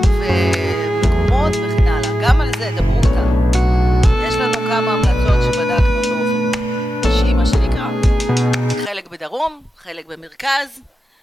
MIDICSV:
0, 0, Header, 1, 7, 480
1, 0, Start_track
1, 0, Tempo, 1000000
1, 1696, Time_signature, 4, 2, 24, 8
1, 4251, End_track
2, 0, Start_track
2, 0, Title_t, "Alto saxophone"
2, 0, Program_c, 0, 65
2, 24, Note_on_c, 0, 68, 104
2, 1460, Note_off_c, 0, 68, 0
2, 1702, Note_on_c, 0, 66, 93
2, 1942, Note_on_c, 0, 69, 108
2, 1949, Note_off_c, 0, 66, 0
2, 2423, Note_on_c, 0, 71, 110
2, 2431, Note_off_c, 0, 69, 0
2, 3380, Note_off_c, 0, 71, 0
2, 3383, Note_on_c, 0, 69, 92
2, 3460, Note_off_c, 0, 69, 0
2, 3622, Note_on_c, 0, 68, 84
2, 4251, Note_off_c, 0, 68, 0
2, 4251, End_track
3, 0, Start_track
3, 0, Title_t, "Ambient pad"
3, 0, Program_c, 1, 92
3, 0, Note_on_c, 1, 45, 78
3, 0, Note_on_c, 1, 64, 91
3, 0, Note_on_c, 1, 68, 75
3, 1439, Note_off_c, 1, 45, 0
3, 1439, Note_off_c, 1, 64, 0
3, 1439, Note_off_c, 1, 68, 0
3, 1457, Note_on_c, 1, 57, 74
3, 1457, Note_on_c, 1, 62, 89
3, 3597, Note_off_c, 1, 57, 0
3, 3598, Note_off_c, 1, 62, 0
3, 3616, Note_on_c, 1, 68, 77
3, 3617, Note_on_c, 1, 59, 75
3, 3617, Note_on_c, 1, 63, 88
3, 4251, Note_off_c, 1, 59, 0
3, 4251, Note_off_c, 1, 63, 0
3, 4251, Note_off_c, 1, 68, 0
3, 4251, End_track
4, 0, Start_track
4, 0, Title_t, "Felt piano"
4, 0, Program_c, 2, 0
4, 0, Control_c, 2, 64, 127
4, 0, Note_on_c, 2, 54, 90
4, 0, Note_on_c, 2, 57, 98
4, 0, Note_on_c, 2, 64, 82
4, 0, Note_on_c, 2, 68, 87
4, 371, Note_off_c, 2, 54, 0
4, 374, Note_off_c, 2, 64, 0
4, 376, Note_off_c, 2, 68, 0
4, 378, Note_off_c, 2, 57, 0
4, 490, Note_on_c, 2, 54, 72
4, 494, Note_on_c, 2, 64, 65
4, 499, Note_on_c, 2, 68, 66
4, 503, Note_on_c, 2, 57, 81
4, 1291, Note_off_c, 2, 54, 0
4, 1293, Note_off_c, 2, 64, 0
4, 1295, Note_off_c, 2, 68, 0
4, 1297, Note_off_c, 2, 57, 0
4, 1450, Note_on_c, 2, 47, 92
4, 1455, Note_on_c, 2, 57, 81
4, 1459, Note_on_c, 2, 61, 61
4, 1462, Control_c, 2, 64, 0
4, 1464, Note_on_c, 2, 73, 100
4, 1489, Note_off_c, 2, 61, 0
4, 1490, Note_on_c, 2, 62, 83
4, 1544, Control_c, 2, 64, 127
4, 2251, Note_off_c, 2, 47, 0
4, 2253, Note_off_c, 2, 57, 0
4, 2257, Note_off_c, 2, 73, 0
4, 2271, Note_off_c, 2, 62, 0
4, 2410, Note_on_c, 2, 47, 74
4, 2414, Note_on_c, 2, 57, 66
4, 2419, Note_on_c, 2, 62, 65
4, 2424, Note_on_c, 2, 74, 77
4, 3211, Note_off_c, 2, 47, 0
4, 3213, Note_off_c, 2, 57, 0
4, 3215, Note_off_c, 2, 62, 0
4, 3217, Note_off_c, 2, 74, 0
4, 3370, Note_on_c, 2, 59, 67
4, 3375, Note_on_c, 2, 57, 58
4, 3379, Note_on_c, 2, 62, 57
4, 3384, Note_on_c, 2, 73, 75
4, 3573, Note_off_c, 2, 59, 0
4, 3575, Note_off_c, 2, 57, 0
4, 3577, Note_off_c, 2, 62, 0
4, 3580, Note_off_c, 2, 73, 0
4, 3609, Note_on_c, 2, 47, 92
4, 3612, Note_on_c, 2, 57, 78
4, 3616, Note_on_c, 2, 61, 85
4, 3620, Note_on_c, 2, 63, 84
4, 3622, Control_c, 2, 64, 0
4, 3623, Note_on_c, 2, 68, 105
4, 3713, Control_c, 2, 64, 127
4, 4211, Note_off_c, 2, 47, 0
4, 4212, Note_off_c, 2, 57, 0
4, 4214, Note_off_c, 2, 61, 0
4, 4216, Note_off_c, 2, 63, 0
4, 4218, Note_off_c, 2, 68, 0
4, 4251, End_track
5, 0, Start_track
5, 0, Title_t, "Analog synth bass"
5, 0, Program_c, 3, 38
5, 18, Note_on_c, 3, 42, 46
5, 66, Note_off_c, 3, 42, 0
5, 140, Note_on_c, 3, 42, 96
5, 349, Note_off_c, 3, 42, 0
5, 498, Note_on_c, 3, 40, 94
5, 603, Note_off_c, 3, 40, 0
5, 617, Note_on_c, 3, 42, 99
5, 722, Note_off_c, 3, 42, 0
5, 1339, Note_on_c, 3, 30, 81
5, 1443, Note_off_c, 3, 30, 0
5, 1458, Note_on_c, 3, 35, 101
5, 1984, Note_off_c, 3, 35, 0
5, 2059, Note_on_c, 3, 35, 47
5, 2106, Note_off_c, 3, 35, 0
5, 2418, Note_on_c, 3, 35, 89
5, 2523, Note_off_c, 3, 35, 0
5, 2537, Note_on_c, 3, 47, 105
5, 2642, Note_off_c, 3, 47, 0
5, 3379, Note_on_c, 3, 34, 90
5, 3589, Note_off_c, 3, 34, 0
5, 3618, Note_on_c, 3, 35, 108
5, 3723, Note_off_c, 3, 35, 0
5, 3858, Note_on_c, 3, 47, 46
5, 3906, Note_off_c, 3, 47, 0
5, 3979, Note_on_c, 3, 47, 97
5, 4189, Note_off_c, 3, 47, 0
5, 4251, End_track
6, 0, Start_track
6, 0, Title_t, "Downlifter"
6, 0, Program_c, 4, 103
6, 0, Note_on_c, 4, 60, 76
6, 1696, Note_off_c, 4, 60, 0
6, 4251, End_track
7, 0, Start_track
7, 0, Title_t, "Drums"
7, 16, Note_on_c, 9, 42, 65
7, 17, Note_on_c, 9, 36, 83
7, 64, Note_off_c, 9, 42, 0
7, 65, Note_off_c, 9, 36, 0
7, 255, Note_on_c, 9, 42, 69
7, 260, Note_on_c, 9, 26, 113
7, 303, Note_off_c, 9, 42, 0
7, 308, Note_off_c, 9, 26, 0
7, 496, Note_on_c, 9, 42, 65
7, 497, Note_on_c, 9, 36, 87
7, 544, Note_off_c, 9, 42, 0
7, 545, Note_off_c, 9, 36, 0
7, 616, Note_on_c, 9, 36, 97
7, 664, Note_off_c, 9, 36, 0
7, 736, Note_on_c, 9, 42, 62
7, 784, Note_off_c, 9, 42, 0
7, 856, Note_on_c, 9, 36, 87
7, 904, Note_off_c, 9, 36, 0
7, 977, Note_on_c, 9, 42, 67
7, 1025, Note_off_c, 9, 42, 0
7, 1096, Note_on_c, 9, 36, 86
7, 1144, Note_off_c, 9, 36, 0
7, 1216, Note_on_c, 9, 42, 62
7, 1217, Note_on_c, 9, 26, 109
7, 1264, Note_off_c, 9, 42, 0
7, 1265, Note_off_c, 9, 26, 0
7, 1455, Note_on_c, 9, 42, 60
7, 1456, Note_on_c, 9, 36, 96
7, 1503, Note_off_c, 9, 42, 0
7, 1504, Note_off_c, 9, 36, 0
7, 1696, Note_on_c, 9, 42, 65
7, 1744, Note_off_c, 9, 42, 0
7, 1936, Note_on_c, 9, 42, 65
7, 1937, Note_on_c, 9, 36, 84
7, 1984, Note_off_c, 9, 42, 0
7, 1985, Note_off_c, 9, 36, 0
7, 2176, Note_on_c, 9, 42, 68
7, 2180, Note_on_c, 9, 26, 105
7, 2224, Note_off_c, 9, 42, 0
7, 2228, Note_off_c, 9, 26, 0
7, 2417, Note_on_c, 9, 36, 87
7, 2417, Note_on_c, 9, 42, 63
7, 2465, Note_off_c, 9, 36, 0
7, 2465, Note_off_c, 9, 42, 0
7, 2536, Note_on_c, 9, 36, 92
7, 2584, Note_off_c, 9, 36, 0
7, 2656, Note_on_c, 9, 42, 60
7, 2704, Note_off_c, 9, 42, 0
7, 2776, Note_on_c, 9, 36, 87
7, 2824, Note_off_c, 9, 36, 0
7, 2897, Note_on_c, 9, 42, 70
7, 2945, Note_off_c, 9, 42, 0
7, 3136, Note_on_c, 9, 42, 61
7, 3137, Note_on_c, 9, 26, 105
7, 3184, Note_off_c, 9, 42, 0
7, 3185, Note_off_c, 9, 26, 0
7, 3376, Note_on_c, 9, 42, 58
7, 3424, Note_off_c, 9, 42, 0
7, 3616, Note_on_c, 9, 36, 110
7, 3616, Note_on_c, 9, 42, 67
7, 3664, Note_off_c, 9, 36, 0
7, 3664, Note_off_c, 9, 42, 0
7, 3856, Note_on_c, 9, 42, 52
7, 3857, Note_on_c, 9, 36, 89
7, 3904, Note_off_c, 9, 42, 0
7, 3905, Note_off_c, 9, 36, 0
7, 3936, Note_on_c, 9, 42, 54
7, 3984, Note_off_c, 9, 42, 0
7, 4016, Note_on_c, 9, 42, 54
7, 4064, Note_off_c, 9, 42, 0
7, 4096, Note_on_c, 9, 42, 50
7, 4100, Note_on_c, 9, 26, 110
7, 4144, Note_off_c, 9, 42, 0
7, 4148, Note_off_c, 9, 26, 0
7, 4177, Note_on_c, 9, 42, 51
7, 4225, Note_off_c, 9, 42, 0
7, 4251, End_track
0, 0, End_of_file